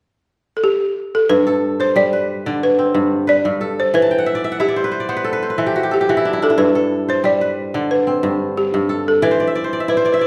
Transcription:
0.57 A4
0.64 G4
1.15 A4
1.29 G2 B4
1.47 A4
1.80 C5
1.96 G3 D5
2.13 B4
2.46 D3 D5
2.63 B4
2.79 C4
2.95 G2
3.27 B4 D5
3.45 G2
3.61 A4
3.80 C5
3.94 E3 B4
4.02 A5
4.11 G5
4.18 F#5
4.26 E5
4.35 D5
4.44 E5
4.52 F#5
4.60 E4 G4 E5
4.68 D5
4.76 C5
4.84 B4
4.92 C5
5.00 D5
5.09 B3 C5
5.17 B4
5.24 A4
5.33 B4
5.43 C5
5.50 B4
5.58 E3 A4
5.66 G4
5.76 F#4
5.83 G4
5.91 G4 A4
6.01 G4
6.09 E3 F#4
6.17 E4
6.25 D4
6.33 E4
6.42 D4 A4
6.50 E4
6.58 G2 B4
6.75 A4
7.09 C5
7.24 G3 D5
7.41 B4
7.74 D3 D5
7.91 B4
8.07 C4
8.23 G2
8.57 G4
8.74 G2
8.89 A4
9.08 A4
9.22 E3 B4 D5
9.31 C5
9.40 D5
9.47 E5
9.55 D5
9.64 C5
9.73 D5
9.80 E5
9.88 E4 B4 D5
9.97 B4 C5
10.05 B4 D5
10.12 B4 E5
10.19 B4 D5

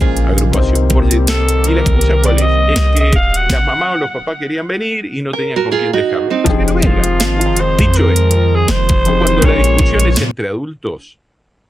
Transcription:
Already playing: A#2 C#3 F3 G#3 A#3 C#4 F4 G#4 C5
0.00 A#1 F4 G#4, kick, closed hi-hat
0.17 closed hi-hat
0.38 closed hi-hat
0.52 C2 C3 D#3 G3 A#3 C4 D#4 G4, kick, closed hi-hat
0.57 C5
0.75 closed hi-hat
0.90 C2, kick, closed hi-hat
1.11 closed hi-hat
1.27 A4, snare, closed hi-hat
1.49 closed hi-hat
1.64 A#4, closed hi-hat
1.86 C2, kick, closed hi-hat
2.01 closed hi-hat
2.24 D5, closed hi-hat
2.35 D5, closed hi-hat
2.42 D#5
2.76 C2, snare, closed hi-hat
2.97 D#5, closed hi-hat
3.13 D#1 F#3 C#4 F#4 F5, kick, closed hi-hat
3.34 F#5, closed hi-hat
3.50 kick, snare
5.33 A#4
5.56 F#4 A#4
5.72 F4 G#4
5.93 D#4 F#4
6.30 C4 D#4
6.44 F1 D#3 F3 G#3 C4 D#4 F4 G4, kick, closed hi-hat
6.50 G#4
6.68 closed hi-hat
6.82 F1 F4, kick, closed hi-hat
7.04 closed hi-hat
7.20 G#1 F5, snare, closed hi-hat
7.41 closed hi-hat
7.46 F1 A#5
7.57 C5, closed hi-hat
7.79 F2, kick, closed hi-hat
7.94 A#4, closed hi-hat
8.16 closed hi-hat
8.31 closed hi-hat
8.55 G#4
8.68 F1 C5 C6, snare, closed hi-hat
8.89 F1, kick, closed hi-hat
9.05 F3 C4 D#4 G4 G#4, closed hi-hat
9.27 closed hi-hat
9.41 A#1 A#2 C#3 A#3 C#4 C#5, kick, closed hi-hat
9.45 G#4 C#5
9.64 closed hi-hat
9.78 A#1, kick, closed hi-hat
9.99 closed hi-hat
10.16 A#2, snare, closed hi-hat

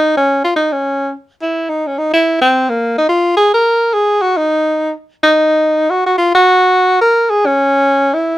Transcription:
Already playing: D#4
0.17 C#4
0.44 F4
0.56 D#4
0.72 C#4
1.42 E4
1.69 D#4
1.87 C#4
1.98 D#4
2.13 E4
2.41 C4
2.69 A#3
2.98 D#4
3.08 F4
3.37 G#4
3.54 A#4
3.93 G#4
4.21 F#4
4.37 D#4
5.23 D#4
5.90 F#4
6.06 F#4
6.18 F4
6.35 F#4
7.01 A#4
7.30 G#4
7.46 C#4
8.14 E4

